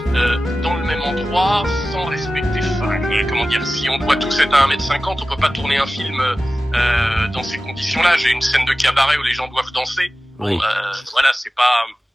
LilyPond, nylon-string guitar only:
\new Staff \with { instrumentName = "Nylon-string guitar" } { \time 4/4 \key c \minor \tempo 4 = 152 << { <g ces' f'>8 r8 <g ces' f'>4 r8 <g ces' f'>4 <ees bes d'>8~ | <ees bes d'>4 <ees bes d'>4 <g cis' f'>8 <g cis' f'>4. | <aes c' f'>8 r8 <aes c' f'>4 <b f' aes'>8 <b f' aes'>4 <bes ees' g'>8~ | <bes ees' g'>4 r8 <bes ees' g'>4. <bes ees' g'>4 |
<bes ees' g'>4 <bes ees' g'>4 r8 <bes ees' g'>4. | <c bes ees' g'>1~ | <c bes ees' g'>1 | } \\ { des2 aes,2 | c2 a,2 | d2 g2 | c2 g,2 |
c2 g,2 | r1 | r1 | } >> }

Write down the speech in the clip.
euh, dans le même endroit, sans respecter, enfin, euh, comment dire, si on doit tous être à 1m50, on peut pas tourner un film euh, dans ces conditions-là. J'ai une scène de cabaret où les gens doivent danser. Bon, euh, voilà, c'est pas,